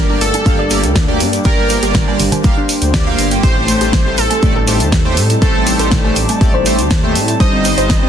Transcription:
Already playing: G1 G3 A#3 D4 G4 A#4 D5
0.09 G2 A#3 D4 G4 D5
0.21 G1 A4, open hi-hat, shaker
0.33 D4, closed hi-hat, high woodblock, shaker
0.46 G1 G2 A#3 D4 G4 F5, kick, closed hi-hat, shaker
0.59 D5
0.70 G2 A#3 G4 D5, open hi-hat, shaker
0.83 D2, closed hi-hat, shaker
0.96 kick, snare, closed hi-hat, shaker
1.08 G2 A#3 G4 D5
1.20 G2, open hi-hat, shaker
1.33 closed hi-hat, shaker
1.44 G1 G2 A#3 G4 A#4 C5 D5, kick, closed hi-hat, shaker
1.58 G3
1.69 G3, open hi-hat, shaker
1.82 G1 G2 A#3 G4 D5, closed hi-hat, shaker
1.94 G3, kick, snare, closed hi-hat, low conga, shaker
2.07 G2 G3 A#3 G4 D5, high woodblock
2.19 G1, open hi-hat, high conga, shaker
2.32 G3, closed hi-hat, high conga, high woodblock, shaker
2.44 G1 G2 G3 A#3 G4 F5, kick, closed hi-hat, shaker
2.57 D4
2.69 open hi-hat, shaker
2.82 D2, closed hi-hat, shaker
2.94 G2 A#3 G4 D5, kick, snare, closed hi-hat, shaker
3.07 G2 A#3 G4 F5
3.19 G1, open hi-hat, shaker
3.31 A#3 G4 G5, closed hi-hat, shaker
3.43 A1 A3 C4 D#4 G4 A4 C5 A5, kick, closed hi-hat, shaker
3.56 A3
3.68 A3, open hi-hat, shaker
3.81 A1 A2 A3 G4 C5, closed hi-hat, shaker
3.93 A3, kick, snare, closed hi-hat, shaker
4.06 A2 A3 G4 C5
4.18 A1 A4, open hi-hat, shaker
4.30 A3, closed hi-hat, high woodblock, shaker
4.42 A1 A2 A3 G4 D5, kick, closed hi-hat, shaker
4.56 A4
4.67 A2 A3 G4 C5, open hi-hat, shaker
4.80 D#2, closed hi-hat, shaker
4.92 kick, snare, closed hi-hat, shaker
5.05 A2 A3 G4 C5
5.17 A2, open hi-hat, shaker
5.30 closed hi-hat, shaker
5.42 A1 A2 A3 G4 A4 C5 D5, kick, closed hi-hat, shaker
5.55 A3
5.67 A3, open hi-hat, shaker
5.79 A1 A2 A3 G4 A4 C5, closed hi-hat, shaker
5.91 A3, kick, snare, closed hi-hat, low conga, shaker
6.04 A2 A3 G4 C5, high woodblock
6.16 A1, open hi-hat, shaker
6.29 A3, closed hi-hat, high woodblock, shaker
6.41 A1 A2 A3 G4 D5, kick, closed hi-hat, shaker
6.54 C5
6.66 A2 A3 G4 C5, open hi-hat, shaker
6.78 D#2, closed hi-hat, shaker
6.90 kick, snare, closed hi-hat, shaker
7.03 A2 A3 G4 C5
7.15 A2, open hi-hat, shaker
7.28 closed hi-hat, shaker
7.40 G1 G2 G3 D#4 C5 D#5 G5, kick, closed hi-hat, shaker
7.53 C4
7.65 C4, open hi-hat, shaker
7.78 G1 G2 G3 D#4 C5, closed hi-hat, shaker
7.90 C4, kick, snare, closed hi-hat, shaker
8.02 G2 G3 C4 D#4 C5

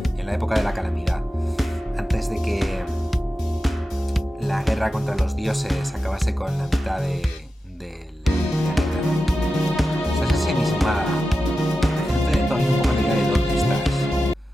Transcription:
0.05 D#1 C#3 F#3 D#4 F4, kick, closed hi-hat
0.31 D#2
0.56 D#1, kick, snare, clap, closed hi-hat
0.82 D#2
1.07 D#1, kick, closed hi-hat
1.33 D#2
1.59 D#2, kick, snare, clap, closed hi-hat
1.85 D1
2.10 D#1, kick, closed hi-hat
2.36 D#2, open hi-hat
2.62 D#1, kick, snare, clap, closed hi-hat
2.87 D#2, open hi-hat
3.13 D#1, kick, closed hi-hat
3.39 D#2, open hi-hat
3.64 D#2, kick, snare, clap, closed hi-hat
3.90 C#2 G#3 C4, open hi-hat
4.16 kick, closed hi-hat
4.42 C#3, open hi-hat
4.67 C#2, kick, snare, clap, closed hi-hat
4.92 C#3, open hi-hat
5.19 C#2, kick, closed hi-hat
5.45 C#3, open hi-hat
5.70 C#3, kick, snare, clap, closed hi-hat
5.95 C2, open hi-hat
6.21 C#2, kick, closed hi-hat
6.47 C#3, open hi-hat
6.73 C#2, kick, snare, clap, closed hi-hat
6.98 C#3, open hi-hat
7.24 kick, crash
8.26 D#2 C#3 D#3 F#3 A#3 C#4 D#4 F4 A#4 D#5, kick, crash
8.33 F4
8.39 muted clean electric guitar stroke, closed hi-hat
8.52 D#3, muted clean electric guitar stroke, open hi-hat
8.65 F#3 C#4 F4 C5, closed hi-hat
8.77 D#2 D#3 F3 A#3 C#4 F4, kick, snare, clap
8.84 F#3
8.91 F#3 C#4 F4 A#4, closed hi-hat
9.03 D#3 F#3 C#4 F4 A#4, open hi-hat
9.16 muted clean electric guitar stroke, closed hi-hat
9.28 A#1, muted clean electric guitar stroke, kick, closed hi-hat
9.42 F#3 C#4 F4 A#4, closed hi-hat
9.54 D#3 F#3 C#4 F4 A#4, open hi-hat
9.67 muted clean electric guitar stroke, closed hi-hat
9.79 D#3, muted clean electric guitar stroke, kick, snare, clap
9.92 F#3 C#4 F4 A#4, closed hi-hat
10.04 D2 D#3 F#3 A#3 C#4 G#4, open hi-hat
10.18 muted clean electric guitar stroke, closed hi-hat
10.29 D#2 D#3 F#3 A#3 C#4 F4 A#4, kick, closed hi-hat
10.43 muted clean electric guitar stroke, closed hi-hat
10.55 D#3, muted clean electric guitar stroke, open hi-hat
10.68 F#3 C#4 F4 C5, closed hi-hat
10.81 D#2 D#3 F#3 A#3 C#4 F4, kick, snare, clap
10.94 F#3 C#4 F4 A#4, closed hi-hat
11.06 D#3 F#3 C#4 F4 A#4, open hi-hat
11.20 muted clean electric guitar stroke, closed hi-hat
11.32 A#1, kick, closed hi-hat
11.45 F#3 C#4 F4 A#4, closed hi-hat
11.57 D#3 F#3 C#4 F4 A#4, open hi-hat
11.71 muted clean electric guitar stroke, closed hi-hat
11.83 D#3, kick, snare, clap
11.96 F#3 C#4 F4 A#4, closed hi-hat
12.08 C#2 C#3 F3 G#3 C4 F4 C5 F5, open hi-hat
12.22 muted clean electric guitar stroke, closed hi-hat
12.33 G#3 C#4 F4 C5, kick, closed hi-hat
12.47 muted clean electric guitar stroke, closed hi-hat
12.59 C#3, muted clean electric guitar stroke, open hi-hat
12.73 G#3 C#4 F4 C#5, closed hi-hat
12.84 C#2 C#3 F3 G#3 C4 F4, kick, snare, clap
12.98 G#3 C#4 F4 C5, closed hi-hat
13.10 C#3 G#3 C#4 F4 C5, open hi-hat
13.24 muted clean electric guitar stroke, closed hi-hat
13.35 G#1, muted clean electric guitar stroke, kick, closed hi-hat
13.49 G#3 C#4 F4 C5, closed hi-hat
13.60 C#3 G#3 C#4 F4 C5, open hi-hat
13.74 muted clean electric guitar stroke, closed hi-hat
13.86 C#3, muted clean electric guitar stroke, kick, snare, clap
13.99 G#3 C#4 F4 C5, closed hi-hat
14.11 C2 C#3 F3 G#3 C4 F4 C5, muted clean electric guitar stroke, open hi-hat
14.25 muted clean electric guitar stroke, closed hi-hat

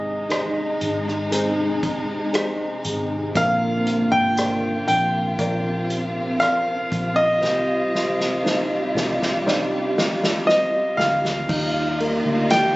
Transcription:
Already playing: G#1 G#2 C3 D#3 G#3 C4 D#4 G#4 D#5
0.29 D#4 G#4 C5, cross-stick, closed hi-hat
0.81 G#1, closed hi-hat
1.08 cross-stick
1.31 G#3 C4 D#4 G#4 C5, closed hi-hat
1.83 kick, closed hi-hat
2.33 G#3 C4 D#4 G#4 C5, cross-stick, closed hi-hat
2.85 G#1, closed hi-hat
3.34 A#1 A#2 D3 F3 A#3 C4 D4 F4 A#4 F5, kick, closed hi-hat
3.87 closed hi-hat
4.12 G#1 G5
4.37 A#4 C5 D5, cross-stick, closed hi-hat
4.87 A#1 F3 C4 D4 A#4 G5, closed hi-hat
5.38 A#1 F3 C4 D4 A#4 C5 D5, kick, closed hi-hat
5.90 closed hi-hat
6.40 F3 C4 D4 A#4 C5 D5 F5, cross-stick, closed hi-hat
6.92 A#1, kick, closed hi-hat
7.16 D#5
7.41 C2 C3 D#3 G3 C4 G4, snare
7.95 snare
8.20 snare
8.43 D#4 C5, snare
8.93 C2 G3 C4 D4 G4, snare
9.22 snare
9.44 G3 C4 D4 D#4 G4 C5 D5, snare
9.98 snare
10.24 snare
10.46 G3 C4 G4 C5 D#5, snare
10.97 D2 F5, snare
11.25 snare
11.49 D#2 G3 D#4 F4, kick, crash
12.00 A#3, ride
12.25 D2
12.50 G4 G5, snare, ride, tambourine

